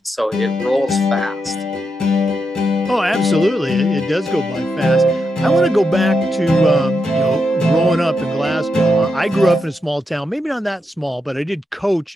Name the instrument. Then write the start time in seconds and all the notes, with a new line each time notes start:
twelve-string acoustic guitar
0.32 G3 D4 G4 B4
0.60 D4 G4 B4
0.88 G3 D4 G4 B4
1.17 D4 G4 B4
1.45 G3 D4 G4 B4
1.73 D4 G4 B4
2.00 G3 D4 G4 B4
2.28 D4 G4 B4
2.55 G3 D4 G4 B4
2.85 D4 G4 B4
3.13 G3 D4 G4 B4
3.41 D4 G4 B4
3.69 G3 D4 G4 B4
3.98 D4 G4 B4
4.25 G3 D4 G4 B4
4.54 G3 C4 E4 C5
4.81 C3 E3 G3 C4 E4 C5
5.08 G3 C4 E4 C5
5.36 C3 E3 G3 C4 E4 C5
5.64 G3 C4 E4 C5
5.92 G3 C4 E4 C5
6.21 G3 C4 E4 C5
6.47 C3 E3 G3 C4 E4 C5
6.75 G3 C4 E4 C5
7.04 A2 E3 A3 C4 E4 C5
7.31 A3 C4 E4 C5
7.60 A2 E3 A3 C4 E4 C5
7.90 A3 C4 E4 C5
8.17 A3 C4 E4 C5
8.45 A3 C4 E4 C5
8.74 A2 E3 A3 C4 E4 C5
9.03 A3 C4 E4 C5
9.31 C3 E3 G3 C4 E4 C5